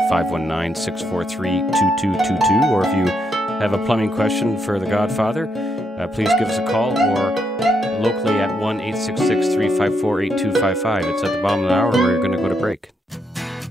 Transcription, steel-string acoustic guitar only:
0, 0, Header, 1, 2, 480
1, 0, Start_track
1, 0, Key_signature, 3, "minor"
1, 0, Tempo, 681044
1, 715, Time_signature, 4, 2, 24, 8
1, 8970, End_track
2, 0, Start_track
2, 0, Title_t, "Steel-string acoustic guitar"
2, 0, Program_c, 0, 25
2, 0, Note_on_c, 0, 49, 63
2, 0, Note_on_c, 0, 57, 60
2, 0, Note_on_c, 0, 69, 67
2, 69, Note_on_c, 0, 61, 59
2, 201, Note_off_c, 0, 49, 0
2, 222, Note_on_c, 0, 54, 63
2, 535, Note_off_c, 0, 57, 0
2, 538, Note_on_c, 0, 57, 53
2, 674, Note_off_c, 0, 54, 0
2, 708, Note_off_c, 0, 57, 0
2, 708, Note_on_c, 0, 42, 72
2, 711, Note_on_c, 0, 57, 61
2, 1010, Note_off_c, 0, 61, 0
2, 1012, Note_on_c, 0, 61, 60
2, 1157, Note_off_c, 0, 42, 0
2, 1188, Note_on_c, 0, 54, 67
2, 1291, Note_off_c, 0, 69, 0
2, 1503, Note_off_c, 0, 57, 0
2, 1506, Note_on_c, 0, 57, 60
2, 1636, Note_off_c, 0, 54, 0
2, 1668, Note_on_c, 0, 49, 62
2, 1977, Note_off_c, 0, 61, 0
2, 1980, Note_on_c, 0, 61, 64
2, 2116, Note_off_c, 0, 49, 0
2, 2147, Note_on_c, 0, 54, 62
2, 2451, Note_off_c, 0, 57, 0
2, 2454, Note_on_c, 0, 57, 57
2, 2595, Note_off_c, 0, 54, 0
2, 2628, Note_off_c, 0, 57, 0
2, 2631, Note_on_c, 0, 57, 63
2, 2634, Note_on_c, 0, 42, 75
2, 2937, Note_off_c, 0, 61, 0
2, 2940, Note_on_c, 0, 61, 56
2, 3079, Note_off_c, 0, 42, 0
2, 3115, Note_on_c, 0, 54, 62
2, 3418, Note_off_c, 0, 57, 0
2, 3421, Note_on_c, 0, 57, 61
2, 3560, Note_off_c, 0, 54, 0
2, 3590, Note_on_c, 0, 49, 63
2, 3910, Note_off_c, 0, 61, 0
2, 3912, Note_on_c, 0, 61, 64
2, 4037, Note_off_c, 0, 49, 0
2, 4073, Note_on_c, 0, 54, 65
2, 4372, Note_off_c, 0, 57, 0
2, 4375, Note_on_c, 0, 57, 56
2, 4518, Note_off_c, 0, 54, 0
2, 4546, Note_off_c, 0, 57, 0
2, 4549, Note_on_c, 0, 57, 63
2, 4552, Note_on_c, 0, 42, 77
2, 4863, Note_off_c, 0, 61, 0
2, 4866, Note_on_c, 0, 61, 59
2, 4997, Note_off_c, 0, 42, 0
2, 5041, Note_on_c, 0, 54, 64
2, 5345, Note_off_c, 0, 57, 0
2, 5348, Note_on_c, 0, 57, 57
2, 5482, Note_off_c, 0, 54, 0
2, 5519, Note_on_c, 0, 49, 64
2, 5818, Note_off_c, 0, 61, 0
2, 5821, Note_on_c, 0, 61, 60
2, 5961, Note_off_c, 0, 49, 0
2, 5986, Note_on_c, 0, 54, 61
2, 6280, Note_off_c, 0, 57, 0
2, 6289, Note_on_c, 0, 57, 54
2, 6435, Note_off_c, 0, 54, 0
2, 6464, Note_on_c, 0, 50, 75
2, 6466, Note_off_c, 0, 57, 0
2, 6471, Note_on_c, 0, 54, 63
2, 6475, Note_off_c, 0, 61, 0
2, 6475, Note_on_c, 0, 61, 59
2, 6481, Note_on_c, 0, 62, 62
2, 6484, Note_on_c, 0, 66, 72
2, 6777, Note_off_c, 0, 62, 0
2, 6785, Note_on_c, 0, 62, 59
2, 6914, Note_off_c, 0, 50, 0
2, 6945, Note_off_c, 0, 54, 0
2, 6953, Note_on_c, 0, 54, 63
2, 7258, Note_off_c, 0, 61, 0
2, 7261, Note_on_c, 0, 61, 60
2, 7399, Note_off_c, 0, 54, 0
2, 7435, Note_on_c, 0, 45, 60
2, 7743, Note_off_c, 0, 62, 0
2, 7752, Note_on_c, 0, 62, 61
2, 7879, Note_off_c, 0, 45, 0
2, 7925, Note_on_c, 0, 54, 62
2, 8240, Note_off_c, 0, 61, 0
2, 8242, Note_on_c, 0, 61, 58
2, 8365, Note_off_c, 0, 54, 0
2, 8377, Note_off_c, 0, 62, 0
2, 8396, Note_off_c, 0, 61, 0
2, 8398, Note_on_c, 0, 59, 67
2, 8399, Note_off_c, 0, 66, 0
2, 8403, Note_on_c, 0, 49, 74
2, 8724, Note_on_c, 0, 64, 58
2, 8844, Note_off_c, 0, 49, 0
2, 8877, Note_on_c, 0, 53, 66
2, 8970, Note_off_c, 0, 53, 0
2, 8970, Note_off_c, 0, 59, 0
2, 8970, Note_off_c, 0, 64, 0
2, 8970, End_track
0, 0, End_of_file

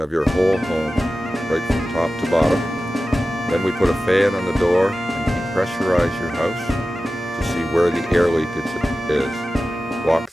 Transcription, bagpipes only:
0, 0, Header, 1, 2, 480
1, 0, Start_track
1, 0, Key_signature, -2, "major"
1, 0, Tempo, 714286
1, 183, Time_signature, 2, 2, 24, 8
1, 6892, End_track
2, 0, Start_track
2, 0, Title_t, "Bagpipes"
2, 0, Program_c, 0, 109
2, 136, Note_on_c, 0, 46, 89
2, 136, Note_on_c, 0, 58, 89
2, 136, Note_on_c, 0, 65, 89
2, 136, Note_on_c, 0, 75, 75
2, 183, Note_off_c, 0, 75, 0
2, 183, Note_on_c, 0, 74, 98
2, 360, Note_off_c, 0, 74, 0
2, 360, Note_on_c, 0, 81, 76
2, 382, Note_off_c, 0, 81, 0
2, 382, Note_on_c, 0, 79, 76
2, 424, Note_off_c, 0, 79, 0
2, 424, Note_on_c, 0, 77, 107
2, 593, Note_off_c, 0, 77, 0
2, 593, Note_on_c, 0, 79, 71
2, 623, Note_off_c, 0, 79, 0
2, 623, Note_on_c, 0, 77, 71
2, 679, Note_off_c, 0, 77, 0
2, 679, Note_on_c, 0, 75, 89
2, 846, Note_off_c, 0, 75, 0
2, 846, Note_on_c, 0, 77, 71
2, 869, Note_off_c, 0, 77, 0
2, 869, Note_on_c, 0, 75, 71
2, 918, Note_off_c, 0, 75, 0
2, 918, Note_on_c, 0, 74, 98
2, 1159, Note_off_c, 0, 74, 0
2, 1159, Note_on_c, 0, 70, 84
2, 1207, Note_off_c, 0, 70, 0
2, 1207, Note_on_c, 0, 68, 69
2, 1251, Note_off_c, 0, 68, 0
2, 1251, Note_on_c, 0, 70, 90
2, 1521, Note_off_c, 0, 70, 0
2, 1521, Note_on_c, 0, 72, 93
2, 1612, Note_off_c, 0, 72, 0
2, 1612, Note_on_c, 0, 77, 84
2, 1641, Note_off_c, 0, 77, 0
2, 1641, Note_on_c, 0, 74, 84
2, 2066, Note_off_c, 0, 74, 0
2, 2066, Note_on_c, 0, 75, 80
2, 2114, Note_off_c, 0, 75, 0
2, 2114, Note_on_c, 0, 74, 98
2, 2350, Note_off_c, 0, 74, 0
2, 2350, Note_on_c, 0, 77, 113
2, 2522, Note_off_c, 0, 77, 0
2, 2522, Note_on_c, 0, 79, 71
2, 2545, Note_off_c, 0, 79, 0
2, 2545, Note_on_c, 0, 77, 71
2, 2592, Note_off_c, 0, 77, 0
2, 2592, Note_on_c, 0, 75, 94
2, 2812, Note_off_c, 0, 75, 0
2, 2812, Note_on_c, 0, 77, 92
2, 2839, Note_off_c, 0, 77, 0
2, 2839, Note_on_c, 0, 74, 92
2, 2948, Note_off_c, 0, 74, 0
2, 2948, Note_on_c, 0, 70, 89
2, 3069, Note_off_c, 0, 70, 0
2, 3069, Note_on_c, 0, 74, 96
2, 3192, Note_off_c, 0, 74, 0
2, 3192, Note_on_c, 0, 75, 95
2, 3311, Note_off_c, 0, 75, 0
2, 3311, Note_on_c, 0, 77, 111
2, 3551, Note_off_c, 0, 77, 0
2, 3551, Note_on_c, 0, 72, 81
2, 3782, Note_off_c, 0, 72, 0
2, 3782, Note_on_c, 0, 74, 89
2, 4000, Note_off_c, 0, 74, 0
2, 4000, Note_on_c, 0, 77, 88
2, 4021, Note_off_c, 0, 77, 0
2, 4021, Note_on_c, 0, 74, 88
2, 4233, Note_on_c, 0, 79, 107
2, 4234, Note_off_c, 0, 74, 0
2, 4259, Note_off_c, 0, 79, 0
2, 4259, Note_on_c, 0, 77, 107
2, 4430, Note_off_c, 0, 77, 0
2, 4430, Note_on_c, 0, 79, 79
2, 4459, Note_off_c, 0, 79, 0
2, 4459, Note_on_c, 0, 77, 79
2, 4504, Note_off_c, 0, 77, 0
2, 4504, Note_on_c, 0, 75, 75
2, 4675, Note_off_c, 0, 75, 0
2, 4675, Note_on_c, 0, 77, 66
2, 4697, Note_off_c, 0, 77, 0
2, 4697, Note_on_c, 0, 75, 66
2, 4748, Note_off_c, 0, 75, 0
2, 4748, Note_on_c, 0, 74, 90
2, 4984, Note_off_c, 0, 74, 0
2, 4984, Note_on_c, 0, 70, 87
2, 5319, Note_off_c, 0, 70, 0
2, 5319, Note_on_c, 0, 74, 82
2, 5348, Note_off_c, 0, 74, 0
2, 5348, Note_on_c, 0, 72, 82
2, 5420, Note_off_c, 0, 72, 0
2, 5420, Note_on_c, 0, 75, 62
2, 5474, Note_off_c, 0, 75, 0
2, 5474, Note_on_c, 0, 74, 78
2, 5922, Note_off_c, 0, 74, 0
2, 5922, Note_on_c, 0, 77, 83
2, 5944, Note_off_c, 0, 77, 0
2, 5944, Note_on_c, 0, 74, 83
2, 6159, Note_off_c, 0, 74, 0
2, 6159, Note_on_c, 0, 79, 94
2, 6181, Note_off_c, 0, 79, 0
2, 6181, Note_on_c, 0, 77, 94
2, 6217, Note_off_c, 0, 77, 0
2, 6217, Note_on_c, 0, 79, 92
2, 6272, Note_off_c, 0, 79, 0
2, 6272, Note_on_c, 0, 77, 99
2, 6343, Note_off_c, 0, 77, 0
2, 6343, Note_on_c, 0, 79, 71
2, 6368, Note_off_c, 0, 79, 0
2, 6368, Note_on_c, 0, 77, 71
2, 6420, Note_off_c, 0, 77, 0
2, 6420, Note_on_c, 0, 75, 72
2, 6782, Note_off_c, 0, 75, 0
2, 6782, Note_on_c, 0, 70, 80
2, 6892, Note_off_c, 0, 46, 0
2, 6892, Note_off_c, 0, 58, 0
2, 6892, Note_off_c, 0, 65, 0
2, 6892, Note_off_c, 0, 70, 0
2, 6892, End_track
0, 0, End_of_file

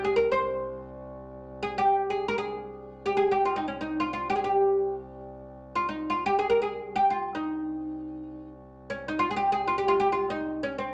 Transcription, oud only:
0, 0, Header, 1, 2, 480
1, 0, Start_track
1, 0, Tempo, 500000
1, 10493, End_track
2, 0, Start_track
2, 0, Title_t, "Oud"
2, 0, Program_c, 0, 24
2, 44, Note_on_c, 0, 68, 74
2, 151, Note_off_c, 0, 68, 0
2, 155, Note_on_c, 0, 70, 84
2, 296, Note_off_c, 0, 70, 0
2, 304, Note_on_c, 0, 72, 85
2, 843, Note_off_c, 0, 72, 0
2, 1561, Note_on_c, 0, 68, 85
2, 1705, Note_off_c, 0, 68, 0
2, 1709, Note_on_c, 0, 67, 81
2, 2014, Note_off_c, 0, 67, 0
2, 2018, Note_on_c, 0, 68, 78
2, 2188, Note_off_c, 0, 68, 0
2, 2192, Note_on_c, 0, 70, 88
2, 2281, Note_off_c, 0, 70, 0
2, 2285, Note_on_c, 0, 68, 79
2, 2930, Note_off_c, 0, 68, 0
2, 2934, Note_on_c, 0, 67, 73
2, 3037, Note_off_c, 0, 67, 0
2, 3041, Note_on_c, 0, 68, 85
2, 3177, Note_off_c, 0, 68, 0
2, 3181, Note_on_c, 0, 67, 75
2, 3311, Note_off_c, 0, 67, 0
2, 3315, Note_on_c, 0, 65, 73
2, 3418, Note_on_c, 0, 63, 72
2, 3428, Note_off_c, 0, 65, 0
2, 3526, Note_off_c, 0, 63, 0
2, 3530, Note_on_c, 0, 61, 64
2, 3652, Note_off_c, 0, 61, 0
2, 3656, Note_on_c, 0, 63, 67
2, 3839, Note_on_c, 0, 65, 71
2, 3850, Note_off_c, 0, 63, 0
2, 3955, Note_off_c, 0, 65, 0
2, 3966, Note_on_c, 0, 65, 72
2, 4106, Note_off_c, 0, 65, 0
2, 4125, Note_on_c, 0, 67, 76
2, 4177, Note_off_c, 0, 67, 0
2, 4181, Note_on_c, 0, 68, 56
2, 4243, Note_off_c, 0, 68, 0
2, 4264, Note_on_c, 0, 67, 68
2, 5019, Note_off_c, 0, 67, 0
2, 5525, Note_on_c, 0, 65, 75
2, 5631, Note_off_c, 0, 65, 0
2, 5651, Note_on_c, 0, 63, 65
2, 5854, Note_on_c, 0, 65, 72
2, 5863, Note_off_c, 0, 63, 0
2, 6005, Note_off_c, 0, 65, 0
2, 6008, Note_on_c, 0, 67, 86
2, 6128, Note_off_c, 0, 67, 0
2, 6132, Note_on_c, 0, 68, 85
2, 6233, Note_off_c, 0, 68, 0
2, 6236, Note_on_c, 0, 70, 78
2, 6349, Note_off_c, 0, 70, 0
2, 6352, Note_on_c, 0, 68, 74
2, 6674, Note_off_c, 0, 68, 0
2, 6678, Note_on_c, 0, 67, 80
2, 6816, Note_off_c, 0, 67, 0
2, 6820, Note_on_c, 0, 65, 75
2, 7042, Note_off_c, 0, 65, 0
2, 7054, Note_on_c, 0, 63, 67
2, 8141, Note_off_c, 0, 63, 0
2, 8543, Note_on_c, 0, 61, 76
2, 8713, Note_off_c, 0, 61, 0
2, 8720, Note_on_c, 0, 63, 70
2, 8819, Note_off_c, 0, 63, 0
2, 8824, Note_on_c, 0, 65, 82
2, 8930, Note_off_c, 0, 65, 0
2, 8934, Note_on_c, 0, 68, 66
2, 8971, Note_off_c, 0, 68, 0
2, 8990, Note_on_c, 0, 67, 77
2, 9137, Note_off_c, 0, 67, 0
2, 9141, Note_on_c, 0, 68, 86
2, 9255, Note_off_c, 0, 68, 0
2, 9288, Note_on_c, 0, 65, 76
2, 9385, Note_off_c, 0, 65, 0
2, 9389, Note_on_c, 0, 67, 80
2, 9478, Note_off_c, 0, 67, 0
2, 9487, Note_on_c, 0, 65, 81
2, 9592, Note_off_c, 0, 65, 0
2, 9596, Note_on_c, 0, 67, 84
2, 9714, Note_off_c, 0, 67, 0
2, 9718, Note_on_c, 0, 65, 78
2, 9888, Note_on_c, 0, 63, 85
2, 9890, Note_off_c, 0, 65, 0
2, 10202, Note_off_c, 0, 63, 0
2, 10206, Note_on_c, 0, 61, 73
2, 10349, Note_off_c, 0, 61, 0
2, 10353, Note_on_c, 0, 60, 71
2, 10493, Note_off_c, 0, 60, 0
2, 10493, End_track
0, 0, End_of_file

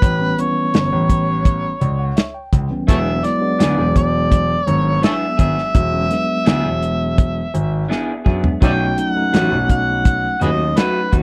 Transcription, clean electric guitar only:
0, 0, Header, 1, 2, 480
1, 0, Start_track
1, 0, Tempo, 716846
1, 10, Time_signature, 4, 2, 24, 8
1, 7513, End_track
2, 0, Start_track
2, 0, Title_t, "Clean electric guitar"
2, 0, Program_c, 0, 27
2, 1923, Note_on_c, 0, 52, 76
2, 1929, Note_on_c, 0, 59, 85
2, 1932, Note_on_c, 0, 62, 85
2, 1935, Note_on_c, 0, 68, 73
2, 2070, Note_off_c, 0, 52, 0
2, 2073, Note_off_c, 0, 59, 0
2, 2075, Note_off_c, 0, 62, 0
2, 2077, Note_off_c, 0, 68, 0
2, 2401, Note_on_c, 0, 52, 74
2, 2405, Note_on_c, 0, 59, 88
2, 2409, Note_on_c, 0, 62, 93
2, 2414, Note_on_c, 0, 68, 86
2, 2550, Note_off_c, 0, 52, 0
2, 2551, Note_off_c, 0, 59, 0
2, 2553, Note_off_c, 0, 62, 0
2, 2556, Note_off_c, 0, 68, 0
2, 3359, Note_on_c, 0, 52, 66
2, 3363, Note_on_c, 0, 59, 72
2, 3368, Note_on_c, 0, 62, 76
2, 3372, Note_on_c, 0, 68, 77
2, 3509, Note_off_c, 0, 52, 0
2, 3511, Note_off_c, 0, 59, 0
2, 3513, Note_off_c, 0, 62, 0
2, 3515, Note_off_c, 0, 68, 0
2, 3597, Note_on_c, 0, 68, 50
2, 3607, Note_on_c, 0, 62, 39
2, 3615, Note_on_c, 0, 59, 42
2, 3748, Note_off_c, 0, 68, 0
2, 3753, Note_off_c, 0, 62, 0
2, 3757, Note_off_c, 0, 59, 0
2, 4319, Note_on_c, 0, 52, 86
2, 4324, Note_on_c, 0, 59, 80
2, 4327, Note_on_c, 0, 62, 93
2, 4330, Note_on_c, 0, 68, 90
2, 4469, Note_off_c, 0, 52, 0
2, 4471, Note_off_c, 0, 59, 0
2, 4473, Note_off_c, 0, 62, 0
2, 4475, Note_off_c, 0, 68, 0
2, 5280, Note_on_c, 0, 52, 74
2, 5285, Note_on_c, 0, 59, 81
2, 5289, Note_on_c, 0, 62, 81
2, 5294, Note_on_c, 0, 68, 89
2, 5430, Note_off_c, 0, 52, 0
2, 5432, Note_off_c, 0, 59, 0
2, 5434, Note_off_c, 0, 62, 0
2, 5437, Note_off_c, 0, 68, 0
2, 5521, Note_on_c, 0, 68, 51
2, 5530, Note_on_c, 0, 62, 43
2, 5538, Note_on_c, 0, 59, 48
2, 5671, Note_off_c, 0, 68, 0
2, 5675, Note_off_c, 0, 62, 0
2, 5679, Note_off_c, 0, 59, 0
2, 5762, Note_on_c, 0, 54, 77
2, 5765, Note_on_c, 0, 57, 78
2, 5771, Note_on_c, 0, 63, 78
2, 5774, Note_on_c, 0, 66, 83
2, 5911, Note_off_c, 0, 54, 0
2, 5913, Note_off_c, 0, 57, 0
2, 5916, Note_off_c, 0, 63, 0
2, 5917, Note_off_c, 0, 66, 0
2, 6246, Note_on_c, 0, 54, 68
2, 6249, Note_on_c, 0, 57, 89
2, 6253, Note_on_c, 0, 63, 96
2, 6258, Note_on_c, 0, 66, 78
2, 6393, Note_off_c, 0, 54, 0
2, 6395, Note_off_c, 0, 57, 0
2, 6397, Note_off_c, 0, 63, 0
2, 6399, Note_off_c, 0, 66, 0
2, 6962, Note_on_c, 0, 66, 45
2, 6972, Note_on_c, 0, 63, 37
2, 6979, Note_on_c, 0, 57, 34
2, 7111, Note_off_c, 0, 66, 0
2, 7117, Note_off_c, 0, 63, 0
2, 7120, Note_off_c, 0, 57, 0
2, 7207, Note_on_c, 0, 54, 60
2, 7211, Note_on_c, 0, 57, 80
2, 7215, Note_on_c, 0, 63, 70
2, 7218, Note_on_c, 0, 66, 72
2, 7354, Note_off_c, 0, 54, 0
2, 7356, Note_off_c, 0, 57, 0
2, 7358, Note_off_c, 0, 63, 0
2, 7359, Note_off_c, 0, 66, 0
2, 7444, Note_on_c, 0, 66, 49
2, 7456, Note_on_c, 0, 63, 48
2, 7463, Note_on_c, 0, 57, 43
2, 7513, Note_off_c, 0, 57, 0
2, 7513, Note_off_c, 0, 63, 0
2, 7513, Note_off_c, 0, 66, 0
2, 7513, End_track
0, 0, End_of_file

